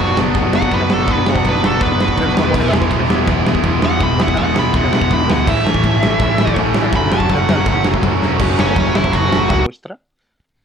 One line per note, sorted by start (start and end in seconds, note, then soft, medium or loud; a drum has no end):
0.00 0.16 F#1 medium
0.00 2.34 F#2 medium
0.00 0.16 B2 medium
0.00 0.16 F#3 medium
0.00 0.17 F#3 loud
0.00 0.18 B3 loud
0.00 0.17 D4 loud
0.00 0.17 F#4 loud
0.00 0.18 F#4 loud
0.17 0.34 F#1 medium
0.17 0.35 B2 medium
0.17 0.36 F#3 medium
0.17 0.35 F#3 medium
0.17 0.37 B3 medium
0.17 0.36 B3 loud
0.17 0.37 D4 medium
0.17 0.37 F#4 loud
0.17 snare loud
0.34 0.53 F#1 medium
0.34 0.53 B2 medium
0.34 0.54 F#3 loud
0.34 0.54 F#3 medium
0.34 0.55 B3 loud
0.34 0.55 B3 medium
0.34 0.55 D4 loud
0.34 kick loud
0.34 ride medium
0.39 0.56 F#4 loud
0.53 0.71 F#1 medium
0.53 0.71 B2 medium
0.53 0.71 F#3 medium
0.53 0.73 F#3 medium
0.53 0.73 B3 medium
0.53 0.74 B3 medium
0.53 0.74 D4 medium
0.53 0.75 F#4 loud
0.53 0.73 F#5 loud
0.53 snare loud
0.62 kick medium
0.71 0.89 F#1 loud
0.71 0.90 B2 medium
0.71 0.90 F#3 medium
0.71 0.91 F#3 loud
0.71 0.91 B3 loud
0.71 0.93 B3 medium
0.71 0.92 D4 loud
0.71 0.93 B4 medium
0.71 kick medium
0.71 ride medium
0.76 0.93 F#4 loud
0.90 1.07 F#1 loud
0.90 1.05 B2 medium
0.90 1.06 F#3 medium
0.90 1.09 F#3 medium
0.90 1.07 B3 medium
0.90 1.10 B3 medium
0.90 1.10 D4 medium
0.90 1.11 A4 medium
0.90 snare loud
0.94 1.11 F#4 medium
1.07 1.42 F#1 loud
1.07 1.23 B2 medium
1.07 1.24 F#3 medium
1.07 1.27 F#3 medium
1.07 1.25 B3 loud
1.07 1.28 B3 loud
1.07 kick loud
1.07 ride medium
1.11 1.28 D4 loud
1.11 1.29 F#4 loud
1.11 1.28 B4 medium
1.24 1.41 B2 medium
1.24 1.42 F#3 medium
1.24 1.42 B3 medium
1.24 snare loud
1.29 1.46 F#3 medium
1.29 1.47 B3 medium
1.29 1.46 D4 medium
1.29 1.47 F#4 medium
1.29 1.46 F#5 medium
1.35 kick medium
1.42 1.62 F#1 medium
1.42 1.61 B2 loud
1.42 1.62 F#3 loud
1.42 1.64 B3 loud
1.42 kick medium
1.42 ride medium
1.47 1.64 F#3 loud
1.47 1.65 B3 medium
1.47 1.65 D4 loud
1.47 1.65 F#4 medium
1.47 1.65 B4 medium
1.62 1.81 F#1 medium
1.62 1.80 B2 medium
1.62 1.80 F#3 medium
1.62 1.81 F#3 medium
1.62 1.81 B3 medium
1.62 1.83 B3 medium
1.62 1.82 D4 medium
1.62 1.82 A4 medium
1.62 snare loud
1.67 1.83 F#4 medium
1.81 1.99 F#1 medium
1.81 1.99 B2 loud
1.81 2.00 F#3 medium
1.81 2.01 B3 loud
1.81 2.01 B3 medium
1.81 2.01 D4 loud
1.81 2.01 F#4 medium
1.81 2.01 B4 medium
1.81 kick loud
1.81 ride medium
2.00 2.16 F#1 medium
2.00 2.17 B2 medium
2.00 2.19 F#3 medium
2.00 2.18 F#3 medium
2.00 2.18 B3 medium
2.00 2.21 B3 medium
2.00 2.20 D4 medium
2.00 2.21 F#4 loud
2.00 2.73 B4 medium
2.00 snare loud
2.08 kick medium
2.17 2.35 F#1 medium
2.17 2.33 B2 medium
2.17 2.34 F#3 loud
2.17 2.37 F#3 medium
2.17 5.49 B3 medium
2.17 kick loud
2.17 ride medium
2.21 2.40 B3 loud
2.21 2.38 D4 loud
2.21 2.38 F#4 loud
2.34 2.54 E1 medium
2.34 2.53 E2 loud
2.34 2.53 B2 medium
2.34 2.54 E3 loud
2.34 snare loud
2.39 2.57 E3 medium
2.39 2.57 G#3 medium
2.39 2.58 B3 medium
2.39 2.58 E4 loud
2.54 2.72 E1 medium
2.54 2.70 E2 medium
2.54 2.70 B2 loud
2.54 2.71 E3 loud
2.54 2.75 E3 medium
2.54 2.76 G#3 loud
2.54 kick loud
2.54 crash loud
2.59 2.75 B3 loud
2.59 2.76 E4 loud
2.71 2.90 E1 medium
2.71 2.89 E2 medium
2.71 2.89 B2 medium
2.71 2.90 E3 medium
2.71 snare loud
2.75 2.91 E3 medium
2.75 2.92 G#3 medium
2.75 2.93 B3 medium
2.75 2.93 E4 medium
2.82 kick medium
2.89 3.08 E1 medium
2.89 3.09 E2 loud
2.89 3.09 B2 medium
2.89 3.09 E3 loud
2.89 3.10 E3 medium
2.89 3.10 G#3 loud
2.89 kick medium
2.89 ride medium
2.94 3.11 B3 medium
2.94 3.12 E4 loud
3.09 3.26 E1 medium
3.09 3.25 E2 medium
3.09 3.26 B2 medium
3.09 3.27 E3 loud
3.09 3.28 E3 medium
3.09 3.28 G#3 medium
3.09 3.28 B3 medium
3.09 3.30 E4 loud
3.09 snare loud
3.26 3.45 E1 medium
3.26 3.44 E2 loud
3.26 3.44 B2 medium
3.26 3.45 E3 loud
3.26 3.46 E3 medium
3.26 3.46 G#3 medium
3.26 3.46 B3 loud
3.26 kick loud
3.26 ride medium
3.30 3.48 E4 loud
3.45 3.63 E1 medium
3.45 3.61 E2 medium
3.45 3.62 B2 medium
3.45 3.63 E3 medium
3.45 3.64 E3 medium
3.45 3.64 G#3 medium
3.45 3.64 B3 loud
3.45 3.66 E4 medium
3.45 snare loud
3.55 kick medium
3.62 3.81 E1 medium
3.62 3.81 E2 medium
3.62 3.81 B2 medium
3.62 3.82 E3 loud
3.62 3.82 G#3 loud
3.62 3.82 B3 loud
3.62 3.84 E4 loud
3.62 kick medium
3.62 ride medium
3.82 4.00 E1 medium
3.82 3.99 E2 medium
3.82 3.98 B2 medium
3.82 3.99 E3 loud
3.82 4.00 E3 medium
3.82 4.01 G#3 medium
3.82 4.02 B3 medium
3.82 4.03 E4 medium
3.82 4.02 F#5 loud
3.82 snare loud
4.00 4.35 E1 medium
4.00 4.17 E2 loud
4.00 4.18 B2 medium
4.00 4.18 E3 loud
4.00 4.20 E3 medium
4.00 4.19 G#3 loud
4.00 4.20 B3 loud
4.00 4.21 E4 loud
4.00 4.20 B5 loud
4.00 kick loud
4.00 ride medium
4.18 4.37 E2 medium
4.18 4.37 B2 medium
4.18 4.38 E3 loud
4.18 4.39 E3 medium
4.18 4.38 G#3 medium
4.18 4.39 B3 medium
4.18 4.40 E4 medium
4.18 4.38 F#5 medium
4.18 snare loud
4.28 kick medium
4.37 4.54 E1 medium
4.37 4.55 E2 loud
4.37 4.56 B2 loud
4.37 4.57 E3 loud
4.37 4.57 G#3 loud
4.37 4.57 B3 loud
4.37 4.58 E4 loud
4.37 4.57 F#5 medium
4.37 kick loud
4.37 ride medium
4.55 4.73 E1 medium
4.55 4.73 E2 medium
4.55 4.73 B2 medium
4.55 4.74 E3 medium
4.55 4.73 E3 medium
4.55 4.75 G#3 medium
4.55 4.75 B3 medium
4.55 4.75 E4 medium
4.55 4.76 B5 medium
4.55 snare loud
4.73 4.91 E1 medium
4.73 4.92 E2 medium
4.73 4.92 B2 loud
4.73 4.92 E3 loud
4.73 4.93 E3 medium
4.73 4.94 G#3 loud
4.73 4.95 B3 medium
4.73 4.95 E4 loud
4.73 4.92 F#5 medium
4.73 kick loud
4.73 ride medium
4.93 5.10 E1 medium
4.93 5.09 E2 medium
4.93 5.09 B2 medium
4.93 5.10 E3 loud
4.93 5.11 E3 medium
4.93 5.12 G#3 medium
4.93 5.12 B3 medium
4.93 5.13 E4 loud
4.93 5.11 F#5 loud
4.93 snare loud
5.01 kick medium
5.10 5.28 E1 medium
5.10 5.28 E2 loud
5.10 5.29 B2 loud
5.10 5.29 E3 loud
5.10 5.30 E3 loud
5.10 5.31 G#3 loud
5.10 5.31 B3 loud
5.10 5.30 B5 medium
5.10 kick loud
5.10 ride medium
5.14 5.31 E4 loud
5.29 5.47 D2 medium
5.29 5.47 E2 medium
5.29 5.47 B2 medium
5.29 5.47 E3 medium
5.29 5.48 G#3 medium
5.29 5.48 B3 medium
5.29 5.48 E4 loud
5.29 5.48 F#5 loud
5.29 snare loud
5.47 5.64 A1 medium
5.47 5.65 A2 loud
5.47 5.66 E3 loud
5.47 5.65 E3 loud
5.47 5.67 A3 loud
5.47 5.67 C#4 loud
5.47 5.67 E4 loud
5.47 6.56 E5 loud
5.47 kick loud
5.47 crash loud
5.66 5.83 A1 medium
5.66 5.83 A2 medium
5.66 5.84 E3 loud
5.66 5.84 E3 medium
5.66 5.85 A3 loud
5.66 5.86 A3 medium
5.66 5.86 C#4 medium
5.66 5.86 E4 loud
5.66 snare loud
5.74 kick medium
5.84 6.01 A1 medium
5.84 6.02 A2 medium
5.84 6.02 A2 loud
5.84 6.03 E3 loud
5.84 6.02 E3 loud
5.84 6.04 A3 loud
5.84 6.05 C#4 loud
5.84 6.04 E4 loud
5.84 kick medium
5.84 ride medium
6.01 6.19 A1 medium
6.01 6.20 A2 medium
6.01 6.21 A2 medium
6.01 6.21 E3 medium
6.01 6.22 E3 medium
6.01 6.22 A3 medium
6.01 6.23 A3 medium
6.01 6.22 C#4 medium
6.01 snare loud
6.06 6.22 E4 loud
6.19 6.37 A1 loud
6.19 6.38 A2 loud
6.19 6.39 A2 loud
6.19 6.39 E3 loud
6.19 6.40 A3 loud
6.19 6.41 A3 loud
6.19 6.40 C#4 loud
6.19 6.40 E4 loud
6.19 kick loud
6.19 ride medium
6.38 6.55 A1 medium
6.38 6.56 A2 medium
6.38 6.57 A2 loud
6.38 6.57 E3 medium
6.38 6.59 A3 medium
6.38 6.59 A3 loud
6.38 6.58 C#4 medium
6.38 6.58 E4 loud
6.38 snare loud
6.47 kick medium
6.56 6.74 A1 medium
6.56 6.74 A2 loud
6.56 6.74 A2 medium
6.56 6.74 E3 loud
6.56 6.76 E3 medium
6.56 6.77 A3 loud
6.56 6.78 C#4 loud
6.56 6.77 E4 loud
6.56 kick loud
6.56 ride medium
6.74 6.92 A1 medium
6.74 6.93 A2 medium
6.74 6.93 E3 medium
6.74 6.94 A3 medium
6.74 9.66 A3 medium
6.74 6.95 C#4 medium
6.74 6.95 E4 medium
6.74 snare loud
6.93 7.27 F#1 medium
6.93 7.12 F#2 medium
6.93 7.12 C#3 loud
6.93 7.11 F#3 loud
6.93 7.12 F#3 loud
6.93 7.11 A3 loud
6.93 7.12 C#4 loud
6.93 7.12 F#4 loud
6.93 7.12 B5 loud
6.93 kick loud
6.93 ride medium
7.12 7.29 F#2 medium
7.12 7.30 C#3 medium
7.12 7.28 F#3 medium
7.12 7.31 F#3 loud
7.12 7.29 A3 medium
7.12 7.29 C#4 loud
7.12 7.30 F#4 loud
7.12 7.31 A5 loud
7.12 snare loud
7.20 kick medium
7.29 7.47 F#1 medium
7.29 7.47 F#2 loud
7.29 7.47 C#3 loud
7.29 7.47 F#3 medium
7.29 7.48 F#3 loud
7.29 7.48 A3 loud
7.29 7.48 C#4 loud
7.29 7.49 F#4 loud
7.29 kick loud
7.29 ride medium
7.34 7.49 F#5 medium
7.48 7.65 F#1 medium
7.48 7.66 F#2 medium
7.48 7.66 C#3 medium
7.48 7.65 F#3 medium
7.48 7.66 F#3 medium
7.48 7.66 A3 medium
7.48 7.67 C#4 medium
7.48 7.67 F#4 medium
7.48 7.86 F#5 loud
7.48 snare loud
7.66 7.84 F#1 medium
7.66 7.85 F#2 loud
7.66 7.86 C#3 loud
7.66 7.84 F#3 loud
7.66 7.86 F#3 loud
7.66 7.84 A3 loud
7.66 7.85 C#4 loud
7.66 7.86 F#4 loud
7.66 kick loud
7.66 ride medium
7.84 8.03 F#1 medium
7.84 8.02 F#2 medium
7.84 8.03 C#3 medium
7.84 8.01 F#3 medium
7.84 8.04 F#3 loud
7.84 8.02 A3 medium
7.84 8.02 C#4 loud
7.84 8.04 F#4 loud
7.84 snare loud
7.94 kick medium
8.02 8.21 F#1 medium
8.02 8.20 F#2 loud
8.02 8.20 C#3 loud
8.02 8.20 F#3 loud
8.02 8.21 F#3 loud
8.02 8.20 A3 loud
8.02 8.21 C#4 loud
8.02 8.22 F#4 loud
8.02 kick loud
8.02 ride medium
8.21 8.39 E1 medium
8.21 8.39 F#2 medium
8.21 8.40 C#3 medium
8.21 8.40 F#3 medium
8.21 8.40 F#3 loud
8.21 8.40 A3 medium
8.21 8.40 C#4 loud
8.21 8.40 F#4 medium
8.21 snare medium
8.39 8.53 F#1 medium
8.39 8.58 F#2 medium
8.39 8.58 C#3 medium
8.39 8.57 F#3 loud
8.39 8.58 F#3 loud
8.39 8.58 A3 medium
8.39 8.58 C#4 loud
8.39 8.59 F#4 loud
8.39 kick loud
8.39 crash loud
8.57 8.73 F#1 medium
8.57 8.76 F#2 medium
8.57 8.76 C#3 loud
8.57 8.77 F#3 medium
8.57 8.78 F#3 loud
8.57 8.78 A3 medium
8.57 8.78 C#4 loud
8.57 8.94 C#4 medium
8.57 8.79 F#4 loud
8.57 8.98 C#5 loud
8.57 snare loud
8.76 8.90 F#1 loud
8.76 8.96 F#2 loud
8.76 8.96 C#3 loud
8.76 8.95 F#3 loud
8.76 8.97 F#3 loud
8.76 8.96 A3 loud
8.76 8.96 C#4 loud
8.76 8.97 F#4 loud
8.76 kick loud
8.76 ride medium
8.95 9.10 F#1 loud
8.95 9.14 F#2 medium
8.95 9.13 C#3 loud
8.95 9.13 F#3 medium
8.95 9.13 A3 medium
8.95 9.14 C#4 loud
8.95 9.14 E4 medium
8.95 9.15 F#4 loud
8.95 9.12 E5 loud
8.95 snare loud
9.04 kick medium
9.12 9.27 F#1 medium
9.12 9.33 F#2 loud
9.12 9.33 C#3 loud
9.12 9.31 F#3 medium
9.12 9.34 F#3 loud
9.12 9.31 A3 loud
9.12 9.31 C#4 loud
9.12 9.66 F#4 medium
9.12 9.33 F#4 loud
9.12 9.65 F#5 loud
9.12 kick loud
9.12 ride medium
9.31 9.46 F#1 medium
9.31 9.50 F#2 medium
9.31 9.50 C#3 loud
9.31 9.50 F#3 medium
9.31 9.51 F#3 medium
9.31 9.50 A3 loud
9.31 9.50 C#4 loud
9.31 9.51 F#4 medium
9.31 snare loud
9.50 9.64 C#2 loud
9.50 9.66 F#2 loud
9.50 9.66 C#3 loud
9.50 9.66 F#3 medium
9.50 9.66 F#3 loud
9.50 9.66 A3 loud
9.50 9.66 C#4 loud
9.50 9.66 F#4 loud
9.50 kick loud
9.50 ride medium